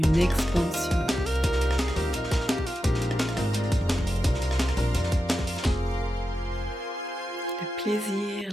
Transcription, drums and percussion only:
0.03 kick, closed hi-hat
0.13 snare
0.21 closed hi-hat
0.30 cross-stick
0.38 snare, closed hi-hat
0.47 cross-stick, snare, closed hi-hat
0.56 cross-stick, closed hi-hat, open hi-hat
0.74 closed hi-hat
0.83 closed hi-hat
0.91 kick, closed hi-hat
1.08 snare, closed hi-hat
1.18 kick
1.26 closed hi-hat, open hi-hat
1.36 closed hi-hat
1.44 kick, closed hi-hat
1.52 snare
1.61 closed hi-hat
1.71 cross-stick, snare
1.78 snare, closed hi-hat
1.88 cross-stick, snare, closed hi-hat
1.96 closed hi-hat, open hi-hat
2.13 closed hi-hat
2.23 snare
2.31 kick, snare, closed hi-hat
2.40 snare
2.49 snare, closed hi-hat
2.58 kick
2.67 closed hi-hat, open hi-hat
2.76 closed hi-hat
2.84 kick, closed hi-hat
2.94 snare
3.02 closed hi-hat
3.11 cross-stick
3.19 snare, closed hi-hat
3.28 cross-stick, snare, closed hi-hat
3.37 cross-stick, closed hi-hat, open hi-hat
3.53 closed hi-hat
3.64 closed hi-hat
3.72 kick, closed hi-hat
3.89 snare, closed hi-hat
3.98 kick
4.07 closed hi-hat, open hi-hat
4.16 closed hi-hat
4.24 kick, closed hi-hat
4.34 snare
4.42 closed hi-hat
4.51 cross-stick, snare
4.59 snare, closed hi-hat
4.68 cross-stick, snare, closed hi-hat
4.77 closed hi-hat, open hi-hat
4.95 closed hi-hat
5.03 snare
5.12 kick, closed hi-hat
5.29 snare, closed hi-hat
5.38 kick, snare
5.47 closed hi-hat, open hi-hat
5.56 snare, closed hi-hat
5.65 kick, snare

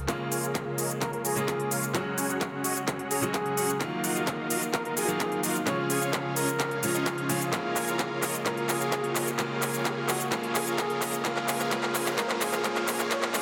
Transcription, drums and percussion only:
0.08 kick, clap, closed hi-hat, shaker
0.32 open hi-hat, shaker
0.43 closed hi-hat, shaker
0.55 kick, clap, closed hi-hat, shaker
0.78 open hi-hat, shaker
0.90 closed hi-hat, shaker
1.02 kick, clap, closed hi-hat, shaker
1.13 closed hi-hat
1.25 open hi-hat, shaker
1.36 closed hi-hat, shaker
1.48 kick, clap, closed hi-hat, shaker
1.60 closed hi-hat
1.71 open hi-hat, shaker
1.83 closed hi-hat, shaker
1.95 kick, clap, closed hi-hat, shaker
2.18 open hi-hat, shaker
2.29 closed hi-hat, shaker
2.41 kick, clap, closed hi-hat, shaker
2.64 open hi-hat, shaker
2.76 closed hi-hat, shaker
2.88 kick, clap, closed hi-hat, shaker
2.99 closed hi-hat
3.11 open hi-hat, shaker
3.23 closed hi-hat, shaker
3.34 kick, clap, closed hi-hat, shaker
3.46 closed hi-hat
3.57 open hi-hat, shaker
3.69 closed hi-hat, shaker
3.81 kick, clap, closed hi-hat, shaker
4.04 open hi-hat, shaker
4.15 closed hi-hat, shaker
4.27 kick, clap, closed hi-hat, shaker
4.50 open hi-hat, shaker
4.62 closed hi-hat, shaker
4.74 kick, clap, closed hi-hat, shaker
4.85 closed hi-hat
4.97 open hi-hat, shaker
5.08 closed hi-hat, shaker
5.20 kick, clap, closed hi-hat, shaker
5.32 closed hi-hat
5.43 open hi-hat, shaker
5.55 closed hi-hat, shaker
5.67 kick, clap, closed hi-hat, shaker
5.90 open hi-hat, shaker
6.02 closed hi-hat, shaker
6.13 kick, clap, closed hi-hat, shaker
6.36 open hi-hat, shaker
6.49 shaker
6.60 kick, clap, closed hi-hat, shaker
6.71 closed hi-hat
6.83 open hi-hat, shaker
6.95 shaker
7.06 kick, clap, closed hi-hat, shaker
7.18 closed hi-hat
7.29 open hi-hat, shaker
7.42 shaker
7.53 kick, clap, closed hi-hat, shaker
7.76 clap, open hi-hat, shaker
7.88 shaker
7.99 kick, clap, closed hi-hat, shaker
8.22 clap, open hi-hat, shaker
8.34 closed hi-hat, shaker
8.46 kick, clap, closed hi-hat, shaker
8.57 closed hi-hat
8.69 clap, open hi-hat, shaker
8.81 closed hi-hat, shaker
8.92 kick, clap, closed hi-hat, shaker
9.04 closed hi-hat
9.15 clap, open hi-hat, shaker
9.27 closed hi-hat, shaker
9.39 kick, clap, closed hi-hat, shaker
9.62 clap, open hi-hat, shaker
9.74 closed hi-hat, shaker
9.85 kick, clap, closed hi-hat, shaker
10.09 clap, open hi-hat, shaker
10.20 closed hi-hat, shaker
10.32 kick, clap, closed hi-hat, shaker
10.43 closed hi-hat
10.55 clap, open hi-hat, shaker
10.67 closed hi-hat, shaker
10.78 kick, clap, closed hi-hat, shaker
10.90 closed hi-hat
11.02 clap, open hi-hat, shaker
11.13 closed hi-hat, shaker
11.25 kick, clap, closed hi-hat, shaker
11.37 clap
11.48 clap, open hi-hat, shaker
11.60 clap, closed hi-hat, shaker
11.71 kick, clap, closed hi-hat, shaker
11.83 clap
11.95 clap, open hi-hat, shaker
12.06 clap, closed hi-hat, shaker
12.18 kick, clap, closed hi-hat, shaker
12.29 clap, closed hi-hat
12.41 clap, open hi-hat, shaker
12.53 clap, closed hi-hat, shaker
12.64 kick, clap, closed hi-hat, shaker
12.76 clap, closed hi-hat
12.88 clap, open hi-hat, shaker
12.99 clap, closed hi-hat, shaker
13.11 kick, clap, closed hi-hat, shaker
13.22 clap, closed hi-hat
13.34 clap, open hi-hat, shaker

